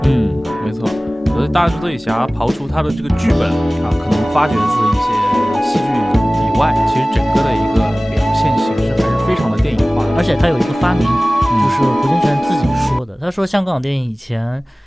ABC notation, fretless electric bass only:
X:1
M:4/4
L:1/16
Q:1/4=74
K:Emix
V:1 name="Fretless electric bass" clef=bass
D,,2 z4 D,,2 z3 A,,, z D,, z =F,, | E,,6- E,, z6 z A,,,2 | A,,,2 z A,,,3 G,,,2 G,,,2 z A,,, B,,,2 z A,,, | G,,,4 z B,,,2 z6 z =C,,2 |]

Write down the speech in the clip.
嗯嗯，没错。所以大醉侠刨除他的这个剧本啊，可能发掘自一些戏剧以外，其实整个的一个表现形式还是非常的电影化的。而且他有一个发明，嗯就是胡金铨自己说的，他说香港电影以前。